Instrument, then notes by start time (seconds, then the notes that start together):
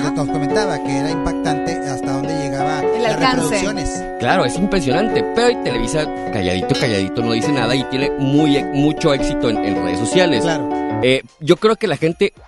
steel-string acoustic guitar
Already playing: F#2 C#4 F#4
0.28 F#4
0.50 F#3 A4
0.85 C#4
1.09 C#3 B4
1.46 F#4
1.66 F#3
2.03 C#4
2.23 F#2 C#4
2.59 F#4
2.82 F#3 A4
3.18 C#4
3.38 C#3 B4
3.75 F#4
3.95 F#3
4.30 C#4
4.55 F#2 C#4
4.91 F#4
5.10 F#3 A4
5.48 C#4
5.69 C#3 B4
6.05 F#4
6.26 F#3
6.62 B3
6.74 C#4
6.84 B2 D4
7.20 F#4
7.42 F#3 B4
7.80 D4
8.01 F#3 A4
8.38 F#4
8.59 F#3
8.97 D4
9.19 B2 D4
9.55 F#4
9.75 F#3 B4
10.11 D4
10.34 F#3 A4
10.71 F#4
10.89 A2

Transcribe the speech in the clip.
ajá. nos comentaba que era impactante hasta dónde llegaba El las alcance. reproducciones. Claro, es impresionante. Pero hoy Televisa, calladito, calladito, no dice nada y tiene muy, e- mucho éxito en, en redes sociales. Claro. Eh, yo creo que la gente